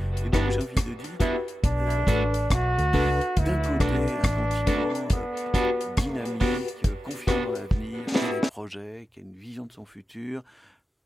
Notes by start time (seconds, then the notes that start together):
Already playing: F#1
0.17 closed hi-hat
0.33 G1 B3 D4 F#4 G4 B4, kick, cross-stick, closed hi-hat
0.61 closed hi-hat
0.77 kick, cross-stick, closed hi-hat
1.04 muted clean electric guitar stroke, closed hi-hat
1.20 B3 D4 E4 F#4 G4 B4, kick, closed hi-hat
1.48 closed hi-hat
1.64 B1 D4, kick, closed hi-hat
1.90 closed hi-hat
2.07 A1 A3 D4 F#4 A4 B4, kick, closed hi-hat
2.34 closed hi-hat
2.50 B1 F#4, kick, cross-stick, closed hi-hat
2.78 D2 A4 B4, closed hi-hat
2.93 C#2 A3 D4 F#4 A4 B4, kick, open hi-hat
3.21 closed hi-hat
3.37 D2 E4, kick, closed hi-hat
3.64 closed hi-hat
3.79 B1 A3 D4 F#4 A4 B4, kick, cross-stick, closed hi-hat
4.08 closed hi-hat
4.24 A1, kick, cross-stick, closed hi-hat
4.51 muted clean electric guitar stroke, closed hi-hat
4.67 A3 D4 F#4 A4 B4, kick, closed hi-hat
4.95 closed hi-hat
5.10 B3, kick, closed hi-hat
5.37 closed hi-hat
5.54 B3 D4 F#4 G4 B4, kick, closed hi-hat
5.81 closed hi-hat
5.97 kick, cross-stick, closed hi-hat
6.25 G4 B4, closed hi-hat
6.40 B3 D4 F#4 G4 B4, kick, open hi-hat
6.68 closed hi-hat
6.84 kick, closed hi-hat
7.11 closed hi-hat
7.27 B3 D4 F#4 G4 B4, kick, cross-stick, closed hi-hat
7.55 closed hi-hat
7.71 kick
7.99 muted clean electric guitar stroke
8.14 B3 D4 E4 F#4 G4 B4, snare
8.43 snare